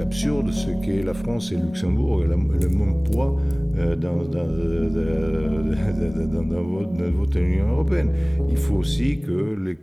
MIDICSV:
0, 0, Header, 1, 3, 480
1, 0, Start_track
1, 0, Key_signature, 3, "minor"
1, 0, Tempo, 652174
1, 1373, Time_signature, 4, 2, 24, 8
1, 6980, End_track
2, 0, Start_track
2, 0, Title_t, "Tine electric piano"
2, 0, Program_c, 0, 4
2, 0, Control_c, 0, 64, 127
2, 0, Note_on_c, 0, 54, 86
2, 0, Note_on_c, 0, 57, 80
2, 158, Note_off_c, 0, 57, 0
2, 167, Note_on_c, 0, 57, 84
2, 405, Note_off_c, 0, 54, 0
2, 414, Note_on_c, 0, 54, 90
2, 1128, Note_off_c, 0, 54, 0
2, 1130, Note_off_c, 0, 57, 0
2, 1137, Note_on_c, 0, 54, 80
2, 1369, Note_on_c, 0, 49, 94
2, 1375, Note_off_c, 0, 54, 0
2, 1383, Control_c, 0, 64, 0
2, 1509, Control_c, 0, 64, 127
2, 1610, Note_on_c, 0, 52, 83
2, 1857, Note_off_c, 0, 49, 0
2, 1866, Note_on_c, 0, 49, 85
2, 2093, Note_off_c, 0, 52, 0
2, 2102, Note_on_c, 0, 52, 88
2, 2327, Note_off_c, 0, 49, 0
2, 2335, Note_on_c, 0, 49, 95
2, 3038, Note_off_c, 0, 49, 0
2, 3047, Note_on_c, 0, 49, 83
2, 3058, Note_off_c, 0, 52, 0
2, 3290, Note_off_c, 0, 49, 0
2, 3290, Note_on_c, 0, 54, 95
2, 3304, Control_c, 0, 64, 0
2, 3434, Control_c, 0, 64, 127
2, 3525, Note_on_c, 0, 57, 81
2, 3768, Note_off_c, 0, 54, 0
2, 3777, Note_on_c, 0, 54, 91
2, 3999, Note_off_c, 0, 57, 0
2, 4008, Note_on_c, 0, 57, 84
2, 4245, Note_off_c, 0, 54, 0
2, 4254, Note_on_c, 0, 54, 90
2, 4966, Note_off_c, 0, 54, 0
2, 4971, Note_off_c, 0, 57, 0
2, 4975, Note_on_c, 0, 54, 84
2, 5208, Note_on_c, 0, 49, 92
2, 5214, Note_off_c, 0, 54, 0
2, 5224, Control_c, 0, 64, 0
2, 5372, Control_c, 0, 64, 127
2, 5451, Note_on_c, 0, 52, 80
2, 5698, Note_off_c, 0, 49, 0
2, 5707, Note_on_c, 0, 49, 82
2, 5935, Note_off_c, 0, 52, 0
2, 5944, Note_on_c, 0, 52, 86
2, 6167, Note_off_c, 0, 49, 0
2, 6176, Note_on_c, 0, 49, 93
2, 6879, Note_off_c, 0, 49, 0
2, 6888, Note_on_c, 0, 49, 82
2, 6899, Note_off_c, 0, 52, 0
2, 6980, Note_off_c, 0, 49, 0
2, 6980, End_track
3, 0, Start_track
3, 0, Title_t, "Sub bass"
3, 0, Program_c, 1, 38
3, 0, Note_on_c, 1, 30, 100
3, 627, Note_off_c, 1, 30, 0
3, 659, Note_on_c, 1, 28, 97
3, 964, Note_off_c, 1, 28, 0
3, 1379, Note_on_c, 1, 37, 112
3, 2580, Note_on_c, 1, 33, 107
3, 2591, Note_off_c, 1, 37, 0
3, 2885, Note_off_c, 1, 33, 0
3, 3299, Note_on_c, 1, 30, 103
3, 4467, Note_off_c, 1, 30, 0
3, 4499, Note_on_c, 1, 28, 97
3, 4805, Note_off_c, 1, 28, 0
3, 5219, Note_on_c, 1, 37, 111
3, 6418, Note_on_c, 1, 33, 105
3, 6429, Note_off_c, 1, 37, 0
3, 6724, Note_off_c, 1, 33, 0
3, 6980, End_track
0, 0, End_of_file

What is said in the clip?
absurde, c'est que la France et Luxembourg aient le même poids euh, dans, dans, dans, votre Union européenne. Il faut aussi que,